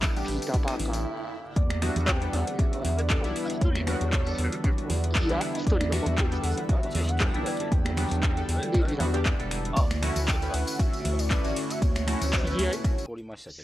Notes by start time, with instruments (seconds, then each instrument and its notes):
Already playing: analog synth bass A1, ambient pad D3 A4 E5 G5, synth keys G3 B3 D4 E4
0.02 kick, clap, closed hi-hat, tambourine
0.16 synth keys G3 B3 D4 G4, closed hi-hat, tambourine
0.28 analog synth bass A1, open hi-hat
0.42 closed hi-hat, tambourine
0.53 synth keys G3 B3 D4 E4, kick, closed hi-hat, tambourine, swell
0.68 finger snap, closed hi-hat, tambourine
0.79 analog synth bass A1, open hi-hat, low conga
0.93 closed hi-hat, tambourine
1.56 analog synth bass E2, analog synth pad D3 E3 E4 F#4 B4, soft synth lead D5, kick, closed hi-hat, high conga
1.70 finger snap, closed hi-hat, high conga
1.81 synth keys G3 B3 D4 F#4, soft synth lead E5, finger snap, open hi-hat, low conga
1.96 analog synth bass E2, closed hi-hat, low conga
2.08 soft synth lead G5, kick, clap, closed hi-hat
2.21 synth keys G3 B3 D4 A4, closed hi-hat
2.33 analog synth bass E2, soft synth lead F#5, open hi-hat
2.47 closed hi-hat
2.58 synth keys G3 B3 D4 F#4, soft synth lead E5, kick, closed hi-hat
2.73 closed hi-hat
2.85 analog synth bass E2, open hi-hat, low conga
2.99 soft synth lead D5, closed hi-hat
3.10 synth keys G3 B3 D4 A4, soft synth lead D5, kick, clap, closed hi-hat
3.23 analog synth bass B1, synth keys G3 B3 D4 E4, closed hi-hat
3.36 open hi-hat
3.50 soft synth lead E5, closed hi-hat
3.61 analog synth bass E2, soft synth lead C#5, kick, closed hi-hat, high conga
3.75 finger snap, closed hi-hat, high conga
3.87 synth keys G3 B3 D4 F#4, finger snap, open hi-hat, low conga
4.01 analog synth bass E2, closed hi-hat, low conga
4.13 kick, clap, closed hi-hat
4.26 synth keys G3 B3 D4 A4, closed hi-hat
4.38 analog synth bass E2, open hi-hat
4.52 closed hi-hat
4.64 synth keys G3 B3 D4 F#4, kick, closed hi-hat
4.78 closed hi-hat
4.90 analog synth bass E2, open hi-hat, low conga
5.04 closed hi-hat
5.15 synth keys G3 B3 D4 A4, kick, clap, closed hi-hat
5.28 analog synth bass B1, synth keys G3 B3 D4 E4, closed hi-hat
5.41 finger snap, open hi-hat
5.55 closed hi-hat
5.67 analog synth bass E2, soft synth lead D5, kick, closed hi-hat, high conga
5.81 finger snap, closed hi-hat, high conga
5.92 synth keys G3 B3 D4 F#4, soft synth lead E5, finger snap, open hi-hat, low conga
6.06 analog synth bass E2, closed hi-hat, low conga
6.18 soft synth lead G5, kick, clap, closed hi-hat
6.31 synth keys G3 B3 D4 A4, closed hi-hat
6.43 analog synth bass E2, soft synth lead F#5, open hi-hat
6.58 closed hi-hat
6.69 synth keys G3 B3 D4 F#4, soft synth lead E5, kick, closed hi-hat
6.83 closed hi-hat
6.95 analog synth bass E2, open hi-hat, low conga
7.09 soft synth lead F#5, closed hi-hat
7.20 synth keys G3 B3 D4 A4, soft synth lead G5, kick, clap, closed hi-hat
7.34 analog synth bass B1, synth keys G3 B3 D4 E4, closed hi-hat
7.46 open hi-hat
7.60 soft synth lead A5, closed hi-hat
7.72 analog synth bass E2, soft synth lead G5, kick, closed hi-hat, high conga
7.85 finger snap, closed hi-hat, high conga
7.97 synth keys F#3 G3 B3 D4, finger snap, open hi-hat, low conga
8.11 analog synth bass E2, closed hi-hat, low conga
8.23 kick, clap, closed hi-hat
8.37 synth keys G3 B3 D4 A4, closed hi-hat
8.49 analog synth bass E2, open hi-hat
8.63 closed hi-hat
8.74 synth keys G3 B3 D4 F#4, kick, closed hi-hat
8.88 closed hi-hat
9.00 analog synth bass E2, synth keys G3 B3 D4 F#4, open hi-hat, low conga
9.13 synth keys G3 B3 D4 G4, closed hi-hat
9.26 kick, clap, closed hi-hat
9.39 analog synth bass E1, synth keys G3 B3 D4 A4, closed hi-hat
9.51 finger snap, open hi-hat
9.65 closed hi-hat
9.76 analog synth bass D2, analog synth pad A3 F#4 C#6, soft synth lead D5, kick, closed hi-hat, ride, tambourine, high conga
9.91 finger snap, closed hi-hat, tambourine, high conga
10.02 synth keys A3 C#4 E4 F#4, soft synth lead E5, finger snap, open hi-hat, ride, low conga
10.16 analog synth bass D2, closed hi-hat, tambourine, low conga
10.28 soft synth lead G5, kick, clap, closed hi-hat, ride, tambourine
10.42 synth keys A3 C#4 E4 B4, closed hi-hat, tambourine
10.54 analog synth bass D2, soft synth lead F#5, open hi-hat, ride
10.67 closed hi-hat, tambourine
10.79 synth keys A3 C#4 E4 F#4, soft synth lead E5, kick, closed hi-hat, ride, tambourine
10.93 closed hi-hat, tambourine
11.05 analog synth bass D2, open hi-hat, ride, low conga
11.19 soft synth lead D5, closed hi-hat, tambourine
11.30 synth keys A3 C#4 E4 B4, soft synth lead D5, kick, clap, closed hi-hat, ride, tambourine
11.44 analog synth bass A1, synth keys A3 C#4 E4 F#4, closed hi-hat, tambourine
11.56 open hi-hat, ride
11.70 soft synth lead E5, closed hi-hat, tambourine
11.82 analog synth bass D2, soft synth lead C#5, kick, closed hi-hat, ride, tambourine, high conga
11.95 finger snap, closed hi-hat, tambourine, high conga
12.07 synth keys A3 C#4 E4 F#4, finger snap, open hi-hat, ride, low conga
12.21 analog synth bass D2, closed hi-hat, tambourine, low conga
12.33 kick, clap, closed hi-hat, ride, tambourine
12.47 synth keys A3 C#4 E4 B4, closed hi-hat, tambourine
12.59 analog synth bass D2, open hi-hat, ride
12.73 closed hi-hat, tambourine
12.84 synth keys A3 C#4 E4 F#4, kick, closed hi-hat, ride, tambourine
12.98 closed hi-hat, tambourine